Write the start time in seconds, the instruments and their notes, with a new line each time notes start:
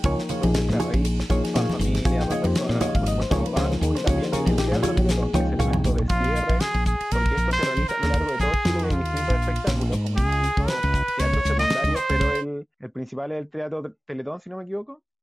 Already playing: reed electric piano G5
0.04 fretless electric bass C#2, reed electric piano F3 A#3 D#4 A#4, clean electric guitar F4 G#4 C#5, kick, hi-hat pedal, ride
0.19 snare
0.29 clean electric guitar F4 G#4 C#5, muted fretless electric bass stroke, hi-hat pedal, ride, low conga
0.43 fretless electric bass A#1, reed electric piano F3 A#3 D#4 G#4, ride, high conga
0.54 muted clean electric guitar stroke, snare, hi-hat pedal, ride
0.69 fretless electric bass A#2, muted clean electric guitar stroke, snare
0.80 clean electric guitar F4 G#4 C#5, muted fretless electric bass stroke, hi-hat pedal, ride, high conga, low conga
0.94 fretless electric bass A#1, muted clean electric guitar stroke, kick, ride
1.05 hi-hat pedal, ride
1.19 muted clean electric guitar stroke, snare
1.30 fretless electric bass A#1, reed electric piano F3 A#3 D#4 G#4, clean electric guitar F4 G#4 C#5, kick, hi-hat pedal, ride, high conga
1.44 muted clean electric guitar stroke, snare, ride
1.55 fretless electric bass A#2, clean electric guitar F4 G#4 C#5, snare, hi-hat pedal, ride
1.69 muted fretless electric bass stroke, snare, high conga
1.79 fretless electric bass G#1, muted clean electric guitar stroke, hi-hat pedal, ride, low conga
1.95 muted clean electric guitar stroke, snare, ride
2.05 fretless electric bass A#1, reed electric piano F3 A#3 D#4 G#4, clean electric guitar F4 G#4 C#5, kick, hi-hat pedal, ride
2.20 reed electric piano G5, snare
2.30 clean electric guitar F4 G#4 C#5, reed electric piano D#5, muted fretless electric bass stroke, hi-hat pedal, ride, low conga
2.44 fretless electric bass F2, reed electric piano F3 A#3 D#4 G4 C5, muted clean electric guitar stroke, ride, high conga
2.55 reed electric piano C#5, muted clean electric guitar stroke, snare, hi-hat pedal, ride
2.69 fretless electric bass A#2, reed electric piano D5, muted clean electric guitar stroke, snare
2.81 clean electric guitar F4 G#4 C#5, reed electric piano D#5, hi-hat pedal, ride, high conga, low conga
2.95 fretless electric bass G#1, reed electric piano F5, kick, ride
3.06 reed electric piano D#5, hi-hat pedal, ride
3.20 reed electric piano C5, muted clean electric guitar stroke, snare
3.31 fretless electric bass C#2, reed electric piano F3 A#3 D#4 A#4 C#5, clean electric guitar F4 G#4 C#5, kick, snare, hi-hat pedal, ride, high conga
3.45 reed electric piano B4, muted clean electric guitar stroke, ride
3.56 fretless electric bass C#2, clean electric guitar F4 G#4 C#5, reed electric piano C5, snare, hi-hat pedal, ride
3.71 reed electric piano F4, snare, high conga
3.81 fretless electric bass D#2, reed electric piano G#4, muted clean electric guitar stroke, hi-hat pedal, ride, low conga
3.95 reed electric piano C5, muted clean electric guitar stroke, snare, ride
4.06 fretless electric bass C#2, reed electric piano F3 A#3 D#4 G4 C#5, clean electric guitar F4 G#4 C#5, kick, hi-hat pedal, ride
4.22 reed electric piano C5, snare
4.32 clean electric guitar F4 G#4 C#5, reed electric piano A#4, muted fretless electric bass stroke, hi-hat pedal, ride, low conga
4.46 fretless electric bass A#1, reed electric piano F3 A#3 D#4 G4 G#4, muted clean electric guitar stroke, ride, high conga
4.57 reed electric piano G4, muted clean electric guitar stroke, snare, hi-hat pedal, ride
4.67 reed electric piano G#4
4.72 fretless electric bass A#2, muted clean electric guitar stroke, snare
4.76 reed electric piano G4
4.83 clean electric guitar F4 G#4 C#5, reed electric piano F4, muted fretless electric bass stroke, hi-hat pedal, ride, high conga, low conga
4.97 fretless electric bass A#1, reed electric piano G4, muted clean electric guitar stroke, kick, ride
5.09 reed electric piano G#4, snare, hi-hat pedal
5.23 muted clean electric guitar stroke
5.33 fretless electric bass C#2, reed electric piano F3 A#3 D#4 G5, clean electric guitar F4 G#4 C#5, hi-hat pedal, high tom, high conga
5.59 fretless electric bass C2, clean electric guitar F4 G#4 C#5, hi-hat pedal, mid tom, low conga
5.73 mid tom, high conga
5.84 fretless electric bass A#1, muted clean electric guitar stroke, floor tom, hi-hat pedal, low conga
5.98 muted clean electric guitar stroke, floor tom
6.09 fretless electric bass A#1, muted trumpet F4, kick, hi-hat pedal, ride
6.24 ride
6.35 hi-hat pedal
6.49 fretless electric bass A#1, kick, ride
6.60 muted trumpet G#4, snare, hi-hat pedal, ride
6.74 fretless electric bass A#1, ride
6.86 muted trumpet G#4, kick, hi-hat pedal
7.00 muted fretless electric bass stroke, ride
7.11 fretless electric bass A#1, muted trumpet A#4, hi-hat pedal, ride
7.25 kick, ride
7.37 fretless electric bass A#1, hi-hat pedal
7.51 muted trumpet C5, snare, ride
7.62 snare, hi-hat pedal, ride
7.77 fretless electric bass A#1, ride
7.88 muted trumpet A#4, hi-hat pedal
8.03 fretless electric bass D#2, snare, ride
8.14 kick, hi-hat pedal, ride
8.28 ride
8.39 fretless electric bass A#1, muted trumpet G#4, hi-hat pedal
8.54 kick, ride
8.65 fretless electric bass F2, snare, hi-hat pedal, ride
8.79 ride
8.84 muted trumpet F#4
8.90 muted trumpet F4, kick, hi-hat pedal
9.05 fretless electric bass D#2, ride
9.17 hi-hat pedal, ride
9.30 fretless electric bass A#1, kick, ride
9.41 hi-hat pedal
9.56 ride
9.67 fretless electric bass A#1, snare, hi-hat pedal, ride
9.81 ride
9.92 fretless electric bass G#2, hi-hat pedal
10.06 ride
10.16 fretless electric bass C#2, muted trumpet G#4, kick, hi-hat pedal, ride
10.32 ride
10.43 hi-hat pedal
10.57 fretless electric bass C#2, kick, ride
10.68 muted trumpet B4, snare, hi-hat pedal, ride
10.83 fretless electric bass C#2, ride
10.94 kick, hi-hat pedal
11.08 muted fretless electric bass stroke, ride
11.19 fretless electric bass C#2, muted trumpet C#5, hi-hat pedal, ride
11.34 kick, ride
11.45 fretless electric bass C#2, hi-hat pedal
11.59 muted trumpet D#5, snare, ride
11.70 snare, hi-hat pedal, ride
11.84 fretless electric bass C#2, ride
11.96 muted trumpet C5, hi-hat pedal
12.09 fretless electric bass C#2, ride
12.21 kick, hi-hat pedal, ride
12.35 ride